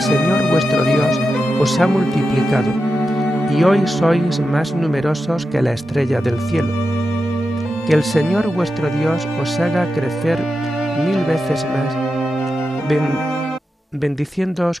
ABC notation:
X:1
M:3/4
L:1/8
Q:1/4=69
K:Gm
V:1 name="Violin"
e'3 c' g2 | ^f4 z2 | d4 a2 | g4 f2 |
e3 f g2 |]
V:2 name="Violin"
e3 c G2 | ^F4 z2 | z2 B2 c d | B c d B d2- |
d2 c2 B c |]
V:3 name="Viola"
A,6- | A,6 | B,6 | D4 D2 |
C4 C2 |]
V:4 name="Cello" clef=bass
C,4 ^C,2 | D,6 | G,,4 A,,2 | B,,6 |
C,4 E,2 |]